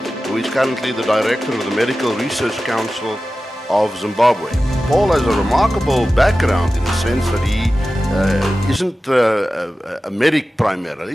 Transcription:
Already playing: F2 F3 C4 E4 A4 C5 D5 E5 A5, riser
0.05 A3, snare, closed hi-hat
0.16 C4 C5 D5 E5 A5
0.25 G4, snare, closed hi-hat
0.35 A4
0.44 A3 C4 C5 D5 E5 A5, snare, closed hi-hat
0.48 closed hi-hat
0.51 C4, closed hi-hat
0.64 A3 C4 C5 D5 E5 A5, snare, closed hi-hat
0.74 C4
0.83 A3, snare, closed hi-hat
0.93 C4 C5 D5 E5 A5
1.03 G4, snare, closed hi-hat
1.13 A4, closed hi-hat
1.22 A3 C4 C5 D5 E5 A5, snare, closed hi-hat, open hi-hat
1.29 C4, closed hi-hat
1.42 G2 A3 C4 G4 C5 D5 E5 A5, snare, closed hi-hat
1.52 C4, snare
1.61 snare, closed hi-hat
1.71 C4 C5 D5 E5 A5, snare
1.80 A3 C4 C5 D5 E5 A5, snare, closed hi-hat
1.91 C4, snare
2.00 A3, snare, closed hi-hat
2.04 closed hi-hat
2.07 C4 C5 D5 E5 A5, snare, closed hi-hat
2.19 A3 C4 C5 D5 E5 A5, snare, closed hi-hat
2.30 C4, snare
2.39 A3, snare, closed hi-hat
2.49 C4 C5 D5 E5 A5, snare
2.58 A3 C4 C5 D5 E5 A5, snare, closed hi-hat
2.69 C4, snare, closed hi-hat
2.78 A3, snare, closed hi-hat, open hi-hat
2.85 C4 C5 D5 E5 A5, snare, closed hi-hat
2.97 C4 C5 D5 E5 A5
3.17 C4 C5 D5 E5 A5
3.36 C4 C5 D5 E5 A5
3.56 C4 C5 D5 E5 A5
3.75 C4 C5 D5 E5 A5
3.95 C4 C5 D5 E5 A5
4.15 C4 C5 D5 E5 A5
4.34 C4 C5 D5 E5 A5
4.54 C2 A3 C4 C5 D5 E5 A5, kick, closed hi-hat, crash, impact
4.64 C4
4.73 A3, closed hi-hat
4.83 C2 C4 C5 D5 E5 A5
4.92 G4, closed hi-hat
5.03 A4
5.12 C2 A3 C4 C5 D5 E5 A5, closed hi-hat
5.16 closed hi-hat
5.19 C4, closed hi-hat
5.31 C2 A3 C4 C5 D5 E5 A5, clap, closed hi-hat
5.51 G4, closed hi-hat
5.61 C2 C4 A4 C5 D5 E5 C6
5.70 A3, closed hi-hat
5.81 C2 C4 C5 D5 E5 C6, closed hi-hat
5.90 C2 A3 C4 C5 D5 E5 A5, closed hi-hat, open hi-hat
5.96 closed hi-hat
6.09 F1 F4 A5, kick, closed hi-hat
6.20 A4
6.29 A3, closed hi-hat
6.39 F1 C4 F4 C5 E5 G5 A5
6.48 A3, closed hi-hat
6.67 F1 F4 C5 E5 G5 A5, kick, closed hi-hat
6.71 closed hi-hat
6.74 A4, closed hi-hat
6.87 F1 A3 F4 C5 E5 G5 A5, clap, closed hi-hat
6.97 C4
7.07 A3, closed hi-hat
7.17 F1 F4 C5 E5 G5 C6
7.26 F4, clap, closed hi-hat
7.36 F1 F4 A4 C5 E5 G5 C6, closed hi-hat
7.45 F1 A3 G5 A5, kick, closed hi-hat, open hi-hat
7.52 C4, closed hi-hat
7.65 G1 G3 C4 G4 C5 A5, kick, closed hi-hat
7.85 G4, closed hi-hat
7.95 G1 G3 G4 C5 F5 A5
8.04 C4, closed hi-hat
8.14 D4
8.23 G1 G3 C4 G4 C5 F5 A5, closed hi-hat
8.27 closed hi-hat
8.30 closed hi-hat
8.43 G1 G3 G4 C5 F5 C6, clap, closed hi-hat
8.53 C5
8.62 C4, closed hi-hat
8.73 G1 G3 D4 G4 C5 F5 B5

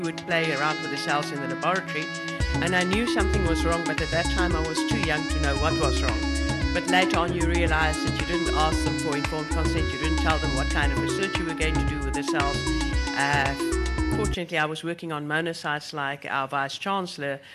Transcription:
Already playing: E3 C#4 E4
0.04 shaker
0.18 closed hi-hat, shaker
0.30 G#4, shaker
0.44 closed hi-hat
0.56 shaker
0.70 closed hi-hat, shaker
0.83 shaker
0.97 closed hi-hat, shaker
1.09 F#4, shaker
1.23 closed hi-hat, shaker
1.35 E4, shaker
1.50 shaker
1.62 shaker
1.76 closed hi-hat, shaker
1.88 C#5, shaker
2.02 closed hi-hat
2.14 shaker
2.28 closed hi-hat, shaker
2.40 C#2 C#4 D#4 E4 B4, kick, shaker
2.54 C#4, closed hi-hat, low conga
2.67 A4, shaker
2.81 closed hi-hat, shaker
2.93 C#4, finger snap, kick, shaker
3.07 E4, closed hi-hat, shaker
3.18 C#2 F#4 G#4, shaker
3.34 closed hi-hat, low conga, shaker
3.46 D#4, kick, shaker
3.59 C#2 C#4, shaker
3.72 shaker
3.86 C#4, closed hi-hat, shaker
3.98 G#1 C#5, finger snap, kick, shaker
4.12 closed hi-hat, low conga
4.24 B1 C#4, shaker
4.38 E4, closed hi-hat, shaker
4.50 C#2 F#4 B4, kick, shaker
4.65 closed hi-hat
4.77 D#4 C#5, shaker
4.91 C#4, closed hi-hat, low conga, shaker
5.03 finger snap, kick, shaker
5.17 C#4, closed hi-hat, shaker
5.30 C#2 D#5, shaker
5.44 closed hi-hat, shaker
5.56 E2 C#4, kick, shaker
5.70 E4, low conga, shaker
5.82 C#2 F#4, shaker
5.97 closed hi-hat, shaker
6.08 D#4 C#5, finger snap, kick, shaker
6.23 C#4, closed hi-hat
6.35 shaker
6.49 C#4, closed hi-hat, low conga, shaker
6.61 C#2 B4, kick, shaker
6.75 closed hi-hat
6.88 C#4 A4, shaker
7.02 E4, closed hi-hat, shaker
7.14 F#4, finger snap, kick, shaker
7.28 closed hi-hat, low conga, shaker
7.40 C#2 D#4, shaker
7.55 C#4, closed hi-hat, shaker
7.67 G#4, kick, shaker
7.81 C#2 C#4, shaker
7.93 shaker
8.07 closed hi-hat, low conga, shaker
8.19 G#1 C#4 C#5, finger snap, kick, shaker
8.33 E4, closed hi-hat
8.46 B1 F#4, shaker
8.60 closed hi-hat, shaker
8.72 C#2 D#4 B4, kick, shaker
8.86 C#4, closed hi-hat, low conga
8.99 shaker
9.12 C#4 A4, closed hi-hat, shaker
9.25 finger snap, kick, shaker
9.39 closed hi-hat, shaker
9.51 C#2 C#4 B4, shaker
9.65 E4, closed hi-hat, low conga, shaker
9.77 E2 F#4 C#5, kick, shaker
9.92 shaker
10.03 C#2 D#4, shaker
10.18 C#4, closed hi-hat, shaker
10.30 C#5, finger snap, kick, shaker
10.44 G#1 C#4, closed hi-hat, low conga
10.56 B1, shaker
10.70 closed hi-hat, shaker
10.82 B1 C#3 B3 C#4 F#4 B4, kick, shaker
10.97 E4, closed hi-hat, low conga
11.09 F#4 A4, shaker
11.23 closed hi-hat, shaker
11.35 D#4, finger snap, kick, shaker
11.49 C#4, closed hi-hat, shaker
11.55 A4
11.61 B1 G#4, shaker
11.75 C#4, closed hi-hat, low conga, shaker
11.88 kick, shaker
12.01 B1, shaker
12.14 C#4, shaker
12.28 E4, closed hi-hat, shaker
12.40 F#1 F#4 C#5, finger snap, kick, shaker
12.54 closed hi-hat, low conga
12.67 A1 D#4, shaker
12.81 C#4, closed hi-hat, shaker
12.93 B1 B4, kick, shaker
13.07 C#4, closed hi-hat
13.20 shaker
13.33 closed hi-hat, low conga, shaker
13.45 C#4 B4, finger snap, kick, shaker
13.60 E4, closed hi-hat, shaker
13.72 B1 F#4 A4, shaker
13.86 closed hi-hat, shaker
13.98 C#2 D#4, kick, shaker
14.12 C#4, low conga, shaker
14.24 B1, shaker

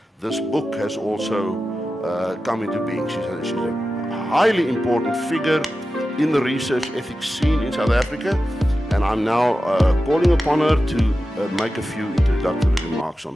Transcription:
0.29 G3 A3 C#4 E4 G4 A4 E5
0.59 C#5
1.18 A3 C#4 E4 A4 C5
1.33 A3 C#4 E4 A4
2.67 A#2 A#3 D4 F4 G4 A#4 D5
2.97 C5
3.41 A#3 D4 F4 G4
3.56 A#3 D4 F4 G4 A#4
4.75 A#3 C4 F4 G4
5.05 F5
5.35 D5
5.64 finger snap
5.94 A#3 C4 F4 G4 C5
6.09 A#3 C4 F4 G4
6.83 finger snap
7.42 F3 A3 C4 D4 F4 A4 D5, kick
7.72 C5
7.87 kick
8.02 finger snap
8.16 A3 C4 D4 F4
8.31 A3 C4 D4 F4 A4, kick
8.61 kick
8.91 kick
9.80 G3 A3 C#4 E4 G4 A4, kick
10.10 A3 C#4 E4 G4
10.24 A3 C#4 E4 G4, kick
10.40 finger snap
10.69 kick
10.99 kick
11.59 finger snap
12.18 A#2 A#3 D4 F4 G4 A#4, kick
12.62 kick
12.77 finger snap
12.92 A#3 D4 F4 A#4

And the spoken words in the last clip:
this book has also uh, come into being. She's a, she's a highly important figure in the research ethics scene in South Africa and I'm now uh, calling upon her to uh, make a few introductory remarks on